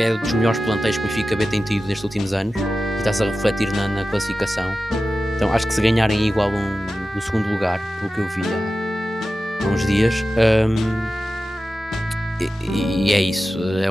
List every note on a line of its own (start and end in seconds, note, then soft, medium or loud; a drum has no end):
0.00 0.22 F3 soft
0.00 0.24 A3 soft
0.00 0.32 F4 medium
0.00 0.25 G4 soft
0.22 1.36 D2 medium
0.22 2.55 D3 soft
0.22 2.55 A#3 soft
0.22 brush sweep soft
0.22 snare soft
0.30 2.58 C4 soft
0.30 2.61 F#4 soft
0.30 2.20 G#4 medium
1.40 2.52 G#1 medium
1.40 brush sweep soft
1.40 snare soft
1.40 hi-hat pedal medium
2.18 snare soft
2.55 4.85 G1 medium
2.55 4.89 G3 soft
2.55 4.91 D4 soft
2.55 brush sweep soft
2.55 snare soft
2.62 4.92 F4 medium
2.62 3.32 G4 medium
2.62 4.93 A#4 soft
3.37 4.14 G4 medium
3.73 brush sweep soft
3.73 snare soft
3.73 hi-hat pedal soft
4.13 4.94 A#4 medium
4.90 7.22 C2 medium
4.90 7.26 A#3 soft
4.90 7.27 E4 soft
4.90 6.09 A4 medium
4.90 7.27 A4 soft
4.90 brush sweep soft
4.90 snare soft
6.09 brush sweep soft
6.09 snare soft
6.09 hi-hat pedal soft
6.14 6.94 E4 medium
6.88 snare soft
6.92 8.06 G4 medium
7.27 9.56 F2 medium
7.27 brush sweep soft
8.09 8.48 G4 medium
8.41 11.91 F3 soft
8.41 9.59 A3 soft
8.41 brush sweep soft
8.41 snare soft
8.41 hi-hat pedal soft
8.47 9.27 A4 medium
8.52 9.62 G4 soft
9.21 snare soft
9.25 9.66 D5 medium
9.60 11.88 C2 medium
9.60 11.92 A3 soft
9.60 11.93 G4 soft
9.60 brush sweep soft
9.60 snare soft
9.64 10.60 C5 medium
10.76 brush sweep soft
10.76 snare soft
10.76 hi-hat pedal soft
10.82 11.59 F4 medium
11.58 12.71 E4 medium
11.92 13.04 A1 medium
11.92 brush sweep soft
11.92 snare soft
12.68 13.83 G3 soft
12.73 13.83 A#3 soft
12.79 13.83 C#4 soft
13.08 13.83 G1 medium
13.08 brush sweep soft
13.08 snare soft
13.08 hi-hat pedal soft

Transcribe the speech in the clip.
é dos melhores plantéis que o Benfica B tem tido nestes últimos anos e está-se a refletir na, na, classificação. Então acho que se ganharem igual um, o segundo lugar, pelo que eu vi há, há uns dias. Um, e, e, é isso, é